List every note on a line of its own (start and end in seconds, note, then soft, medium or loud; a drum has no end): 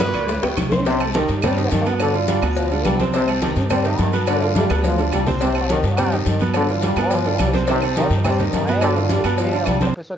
0.00 0.12 B2 medium
0.00 0.12 B3 medium
0.00 0.58 B4 loud
0.00 0.13 B4 medium
0.00 high bongo medium
0.00 high conga medium
0.00 high timbale medium
0.00 short guiro medium
0.00 maracas medium
0.14 0.41 D2 loud
0.14 0.38 D3 medium
0.14 0.38 D4 medium
0.14 0.38 D5 medium
0.14 high bongo soft
0.14 high conga soft
0.14 high timbale medium
0.14 short guiro medium
0.14 claves medium
0.14 maracas soft
0.28 high bongo medium
0.28 high conga soft
0.28 long guiro medium
0.28 maracas medium
0.43 0.56 D2 medium
0.43 0.66 G3 medium
0.43 0.67 G4 medium
0.43 0.67 G5 medium
0.43 high bongo medium
0.43 high conga soft
0.43 high timbale medium
0.43 maracas soft
0.57 1.23 C2 medium
0.57 low bongo medium
0.57 high conga medium
0.57 high timbale medium
0.57 short guiro medium
0.57 claves medium
0.57 maracas medium
0.71 0.84 C4 medium
0.71 0.84 C5 medium
0.71 0.84 C6 medium
0.71 low bongo medium
0.71 high conga medium
0.71 short guiro medium
0.71 maracas soft
0.85 1.01 C3 loud
0.85 1.09 C3 medium
0.85 1.09 C4 medium
0.85 1.10 C5 medium
0.85 cowbell loud
0.85 high conga soft
0.85 low agogo medium
0.85 long guiro medium
0.85 maracas medium
1.00 high conga soft
1.00 low agogo loud
1.00 claves medium
1.00 maracas soft
1.13 1.29 D#3 medium
1.13 1.38 D#3 medium
1.13 1.38 D#4 medium
1.13 1.38 G4 medium
1.13 cowbell medium
1.13 high conga loud
1.13 low agogo medium
1.13 short guiro medium
1.13 maracas medium
1.28 1.68 G2 loud
1.28 cowbell medium
1.28 high conga soft
1.28 short guiro medium
1.28 maracas soft
1.42 1.55 C3 medium
1.42 1.58 G3 medium
1.42 1.55 C4 medium
1.42 1.55 C5 medium
1.42 cowbell loud
1.42 high conga soft
1.42 low conga medium
1.42 low agogo medium
1.42 long guiro medium
1.42 claves medium
1.42 maracas medium
1.57 1.81 D#3 medium
1.57 1.81 D#4 medium
1.57 1.81 G4 medium
1.57 cowbell medium
1.57 high conga soft
1.57 maracas soft
1.71 2.37 G2 medium
1.71 1.86 D#3 medium
1.71 cowbell medium
1.71 high conga medium
1.71 low timbale medium
1.71 low agogo medium
1.71 short guiro medium
1.71 maracas medium
1.85 2.09 B2 medium
1.85 2.10 B3 medium
1.85 2.09 B4 medium
1.85 low agogo medium
1.85 short guiro medium
1.85 maracas soft
2.00 2.15 D3 loud
2.00 cowbell loud
2.00 high conga soft
2.00 low agogo loud
2.00 long guiro medium
2.00 claves medium
2.00 maracas medium
2.14 2.26 D3 medium
2.14 2.26 D4 medium
2.14 2.26 F4 medium
2.14 high conga soft
2.14 maracas soft
2.27 2.40 D3 medium
2.27 2.43 G3 medium
2.27 2.40 D4 medium
2.27 2.40 F4 medium
2.27 cowbell medium
2.27 high conga loud
2.27 low agogo medium
2.27 short guiro medium
2.27 maracas medium
2.42 2.82 D2 loud
2.42 2.66 B2 medium
2.42 2.66 B3 medium
2.42 2.66 B4 medium
2.42 cowbell medium
2.42 high conga soft
2.42 low agogo loud
2.42 short guiro medium
2.42 claves medium
2.42 maracas soft
2.56 2.71 F3 medium
2.56 cowbell loud
2.56 high conga soft
2.56 long guiro medium
2.56 maracas medium
2.71 2.94 D3 medium
2.71 2.95 D4 medium
2.71 2.95 F4 medium
2.71 high conga soft
2.71 low agogo medium
2.71 maracas soft
2.85 3.51 C2 loud
2.85 3.00 G3 medium
2.85 cowbell medium
2.85 high conga medium
2.85 low timbale medium
2.85 low agogo medium
2.85 short guiro medium
2.85 claves medium
2.85 maracas medium
2.99 3.11 C3 medium
2.99 3.11 C4 medium
2.99 3.12 C5 medium
2.99 cowbell medium
2.99 high conga medium
2.99 short guiro medium
2.99 maracas soft
3.13 3.28 C3 loud
3.13 3.37 C3 medium
3.13 3.38 C4 medium
3.13 3.38 C5 medium
3.13 cowbell loud
3.13 high conga soft
3.13 low agogo medium
3.13 long guiro medium
3.13 maracas medium
3.27 high conga soft
3.27 low agogo loud
3.27 claves medium
3.27 maracas soft
3.41 3.56 D#3 medium
3.41 3.65 D#3 medium
3.41 3.65 D#4 medium
3.41 3.66 G4 medium
3.41 cowbell medium
3.41 high conga loud
3.41 low agogo loud
3.41 short guiro medium
3.41 maracas medium
3.56 3.96 G2 loud
3.56 cowbell medium
3.56 high conga soft
3.56 short guiro medium
3.56 maracas soft
3.70 3.82 C3 medium
3.70 3.85 G3 medium
3.70 3.82 C4 medium
3.70 3.82 C5 medium
3.70 cowbell loud
3.70 high conga soft
3.70 low conga medium
3.70 low agogo loud
3.70 long guiro medium
3.70 claves medium
3.70 maracas medium
3.84 4.08 D#3 medium
3.84 4.08 D#4 medium
3.84 4.09 G4 medium
3.84 cowbell medium
3.84 high conga soft
3.84 maracas soft
3.98 4.64 G2 medium
3.98 4.14 D#3 medium
3.98 cowbell medium
3.98 high conga medium
3.98 low agogo medium
3.98 short guiro medium
3.98 maracas medium
4.13 4.36 B2 medium
4.13 4.37 B3 medium
4.13 4.37 B4 medium
4.13 low agogo medium
4.13 short guiro medium
4.13 maracas soft
4.27 4.42 D3 loud
4.27 cowbell loud
4.27 high conga soft
4.27 low agogo loud
4.27 long guiro medium
4.27 claves medium
4.27 maracas medium
4.41 4.53 D3 medium
4.41 4.53 D4 medium
4.41 4.53 F4 medium
4.41 high conga soft
4.41 maracas soft
4.55 4.67 D3 medium
4.55 4.70 G3 medium
4.55 4.67 D4 medium
4.55 4.68 F4 medium
4.55 cowbell medium
4.55 high conga loud
4.55 low agogo medium
4.55 short guiro medium
4.55 maracas medium
4.70 5.10 D2 loud
4.70 4.93 B2 medium
4.70 4.93 B3 medium
4.70 4.94 B4 medium
4.70 cowbell medium
4.70 high conga medium
4.70 low agogo loud
4.70 short guiro medium
4.70 claves medium
4.70 maracas soft
4.84 4.99 F3 medium
4.84 cowbell loud
4.84 high conga medium
4.84 long guiro medium
4.84 maracas medium
4.98 5.22 D3 medium
4.98 5.22 D4 medium
4.98 5.22 F4 medium
4.98 low agogo medium
4.98 maracas soft
5.12 5.78 C2 medium
5.12 5.27 G3 medium
5.12 cowbell medium
5.12 low conga medium
5.12 low agogo loud
5.12 short guiro medium
5.12 claves medium
5.12 maracas medium
5.26 5.38 C3 medium
5.26 5.39 C4 medium
5.26 5.39 C5 medium
5.26 cowbell medium
5.26 low conga loud
5.26 short guiro medium
5.26 maracas soft
5.41 5.56 C3 loud
5.41 5.64 C3 medium
5.41 5.65 C4 medium
5.41 5.65 C5 medium
5.41 cowbell loud
5.41 low agogo medium
5.41 long guiro medium
5.41 maracas medium
5.55 high conga soft
5.55 low agogo loud
5.55 claves medium
5.55 maracas soft
5.69 5.84 D#3 medium
5.69 5.93 D#3 medium
5.69 5.93 D#4 medium
5.69 5.93 G4 medium
5.69 cowbell medium
5.69 high conga loud
5.69 low agogo medium
5.69 short guiro medium
5.69 maracas medium
5.83 6.23 G2 loud
5.83 cowbell medium
5.83 high conga soft
5.83 short guiro medium
5.83 maracas soft
5.97 6.09 C3 medium
5.97 6.13 G3 medium
5.97 6.10 C4 medium
5.97 6.10 C5 medium
5.97 cowbell loud
5.97 high conga soft
5.97 low conga medium
5.97 low agogo loud
5.97 long guiro medium
5.97 claves medium
5.97 maracas medium
6.12 6.36 D#3 medium
6.12 6.36 D#4 medium
6.12 6.36 G4 medium
6.12 cowbell medium
6.12 high conga soft
6.12 maracas soft
6.26 6.92 G2 medium
6.26 6.42 D#3 medium
6.26 cowbell medium
6.26 high conga medium
6.26 low agogo medium
6.26 short guiro medium
6.26 maracas medium
6.39 6.64 B2 medium
6.39 6.64 B3 loud
6.39 6.64 B4 medium
6.39 high conga medium
6.39 low agogo medium
6.39 short guiro medium
6.39 maracas soft
6.54 6.69 D3 loud
6.54 cowbell loud
6.54 high conga soft
6.54 low agogo loud
6.54 long guiro medium
6.54 claves medium
6.54 maracas medium
6.69 6.80 D3 medium
6.69 6.81 D4 medium
6.69 6.81 F4 medium
6.69 high conga soft
6.69 maracas soft
6.82 6.95 D3 medium
6.82 6.98 G3 medium
6.82 6.95 D4 medium
6.82 6.95 F4 medium
6.82 cowbell medium
6.82 high conga medium
6.82 low agogo medium
6.82 short guiro medium
6.82 maracas medium
6.96 7.36 G2 loud
6.96 7.20 B2 medium
6.96 7.21 B3 medium
6.96 7.21 B4 medium
6.96 cowbell medium
6.96 high conga soft
6.96 low agogo loud
6.96 short guiro medium
6.96 claves medium
6.96 maracas soft
7.10 7.26 F3 medium
7.10 cowbell loud
7.10 high conga soft
7.10 long guiro medium
7.10 maracas medium
7.25 7.49 D3 medium
7.25 7.49 D4 medium
7.25 7.49 F4 medium
7.25 high conga soft
7.25 low agogo medium
7.25 maracas soft
7.39 8.05 C2 medium
7.39 7.55 G3 medium
7.39 cowbell medium
7.39 high conga medium
7.39 low timbale medium
7.39 low agogo loud
7.39 short guiro medium
7.39 claves medium
7.39 maracas medium
7.53 7.66 C3 medium
7.53 7.66 C4 medium
7.53 7.66 C5 medium
7.53 cowbell medium
7.53 high conga medium
7.53 short guiro medium
7.53 maracas soft
7.67 7.83 C3 loud
7.67 7.92 C3 medium
7.67 7.92 C4 medium
7.67 7.92 C5 medium
7.67 cowbell loud
7.67 high conga soft
7.67 low agogo medium
7.67 long guiro medium
7.67 maracas medium
7.82 high conga soft
7.82 low agogo loud
7.82 claves medium
7.82 maracas soft
7.97 8.20 D#3 medium
7.97 8.12 D#3 medium
7.97 8.20 D#4 medium
7.97 8.20 G4 medium
7.97 cowbell medium
7.97 high conga medium
7.97 low agogo medium
7.97 short guiro medium
7.97 maracas medium
8.10 8.50 G2 loud
8.10 cowbell medium
8.10 high conga soft
8.10 short guiro medium
8.10 maracas soft
8.24 8.37 C3 medium
8.24 8.40 G3 medium
8.24 8.37 C4 medium
8.24 8.38 C5 medium
8.24 cowbell loud
8.24 high conga soft
8.24 low conga medium
8.24 low agogo medium
8.24 long guiro medium
8.24 claves medium
8.24 maracas medium
8.39 8.63 D#3 medium
8.39 8.63 D#4 medium
8.39 8.63 G4 medium
8.39 cowbell medium
8.39 high conga soft
8.39 low conga medium
8.39 maracas soft
8.53 9.19 G2 loud
8.53 8.68 D#3 medium
8.53 cowbell medium
8.53 high conga medium
8.53 low timbale medium
8.53 low agogo medium
8.53 short guiro medium
8.53 maracas medium
8.67 8.91 B2 medium
8.67 8.91 B3 medium
8.67 8.91 B4 medium
8.67 low agogo medium
8.67 short guiro medium
8.67 maracas soft
8.81 8.96 D3 loud
8.81 cowbell loud
8.81 high conga soft
8.81 low agogo loud
8.81 long guiro medium
8.81 claves medium
8.81 maracas medium
8.96 9.07 D3 medium
8.96 9.08 D4 medium
8.96 9.08 F4 medium
8.96 high conga soft
8.96 maracas soft
9.09 9.22 D3 medium
9.09 9.25 G3 medium
9.09 9.22 D4 medium
9.09 9.22 F4 medium
9.09 cowbell medium
9.09 high conga medium
9.09 low agogo medium
9.09 short guiro medium
9.09 maracas medium
9.24 9.63 G2 medium
9.24 9.48 B2 medium
9.24 9.48 B3 medium
9.24 9.48 B4 medium
9.24 cowbell medium
9.24 high conga soft
9.24 low agogo loud
9.24 short guiro medium
9.24 claves medium
9.24 maracas soft
9.38 9.53 F3 medium
9.38 cowbell loud
9.38 high conga soft
9.38 long guiro medium
9.38 maracas medium
9.52 9.76 D3 medium
9.52 9.76 D4 medium
9.52 9.76 F4 medium
9.52 high conga soft
9.52 low agogo medium
9.52 maracas soft
9.66 9.94 C2 medium
9.66 9.81 G3 medium
9.66 cowbell medium
9.66 high conga medium
9.66 low agogo loud
9.66 short guiro medium
9.66 claves medium
9.66 maracas medium
9.80 9.93 C3 medium
9.80 9.93 C4 medium
9.80 9.93 C5 medium
9.80 cowbell medium
9.80 high conga medium
9.80 short guiro medium
9.80 maracas soft